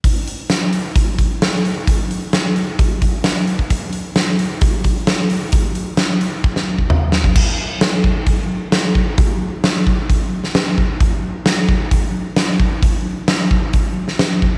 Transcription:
\new DrumStaff \with { instrumentName = "Drums" } \drummode { \time 4/4 \tempo 4 = 131 <hho bd>8 hho8 <hho sn>8 hho8 <hho bd>8 <hho bd>8 <hho sn>8 hho8 | <hho bd>8 hho8 <hho sn>8 hho8 <hho bd>8 <hho bd>8 <hho sn>8 hho16 bd16 | <hho bd>8 hho8 <hho sn>8 hho8 <hho bd>8 <hho bd>8 <hho sn>8 hho8 | <hho bd>8 hho8 <hho sn>8 hho8 bd16 sn8 bd16 toml8 sn16 bd16 |
<cymc bd>4 <hho sn>8 bd8 <hho bd>4 <hho sn>8 bd8 | <hho bd>4 <hho sn>8 bd8 <hho bd>8. sn16 <hho sn>8 bd8 | <hho bd>4 <hho sn>8 bd8 <hho bd>4 <hho sn>8 bd8 | <hho bd>4 <hho sn>8 bd8 <hho bd>8. sn16 <hho sn>8 bd8 | }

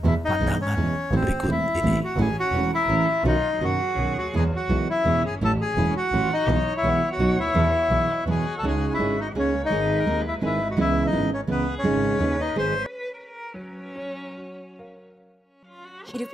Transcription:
<<
  \new Staff \with { instrumentName = "Bandoneon" } { \time 3/4 \key e \major \tempo 4 = 168 <e' e''>8 <dis' dis''>4 <cis' cis''>4. | <c' c''>4 <e' e''>4. <fis' fis''>8 | <gis' gis''>8 <fis' fis''>4 <e' e''>4. | <dis' dis''>4 <fis' fis''>4. <fis' fis''>8 |
<gis' gis''>8 <fis' fis''>4 <e' e''>4 <gis' gis''>8 | <a' a''>8 <gis' gis''>4 <fis' fis''>4 <dis' dis''>8~ | <dis' dis''>8. <e' e''>4 <fis' fis''>8. <e' e''>8~ | <e' e''>2 <gis' gis''>8. <a' a''>16 |
\key cis \minor <gis' gis''>8. <e' e''>8. <dis' dis''>8 <cis' cis''>8. <dis' dis''>16~ | <dis' dis''>4. <e' e''>8 <e' e''>8. <fis' fis''>16 | <e' e''>8. <dis' dis''>8. <cis' cis''>8 <b b'>8. <cis' cis''>16~ | <cis' cis''>4. <dis' dis''>8 <bis' bis''>8. r16 | }
  \new Staff \with { instrumentName = "Nylon-string guitar" } { \time 3/4 \key e \major <b, e gis b e'>16 r8. <b, e gis b e'>8 r8 <b, e gis b e'>8 r8 | <e a c' e'>16 r8. <e a c' e'>8 r8 <e a c' e'>8 r8 | <e a cis' e'>16 r8. <e a cis' e'>8 r8 <e a cis' e'>8 r8 | <b, dis cis' fis'>16 r8. <b, dis cis' fis'>8 r8 <b, dis cis' fis'>8 r8 |
<b, e gis b e'>16 r8. <b, e gis b e'>8 r8 <b, e gis b e'>8 r8 | <e a cis' e'>16 r8. <e a cis' e'>8 r8 <e a cis' e'>8 r8 | <b, e gis b e'>16 r8. <b, e gis b e'>8 r8 <b, fis b dis' fis'>8 r8 | <b, e gis b e'>16 r8. <b, e gis b e'>8 r8 <b, e gis b e'>8 r8 |
\key cis \minor <cis gis cis' dis' gis'>4 <cis gis cis' dis' gis'>8 r8 <cis gis cis' dis' gis'>8 r8 | <dis gis bis dis' gis'>4 <dis gis bis dis' gis'>8 r8 <dis gis bis dis' gis'>8 r8 | <cis e gis b e'>4 <cis e gis b e'>8 r8 <cis e gis b e'>8 r8 | <cis gis cis' dis' gis'>4 <cis gis cis' dis' gis'>8 r8 <dis gis bis dis' gis'>8 r8 | }
  \new Staff \with { instrumentName = "Double bass" } { \clef bass \time 3/4 \key e \major e,8 r8 b,,8 r8 e,8 r8 | a,,8 r8 e,,8 r8 a,,8 r8 | a,,8 r8 e,,8 r8 a,,8 r8 | b,,8 r8 fis,,8 r8 b,,8 d,8 |
e,8 r8 b,,8 r8 e,8 g,,8 | a,,8 r8 e,,8 r8 a,,8 r8 | b,,8 r8 b,,8 r8 b,,8 d,8 | e,8 r8 b,,8 r8 e,8 r8 |
\key cis \minor cis,4 gis,,4 cis,4 | gis,,4 dis,4 gis,,4 | cis,4 gis,,4 cis,4 | gis,,4 dis,4 gis,,4 | }
>>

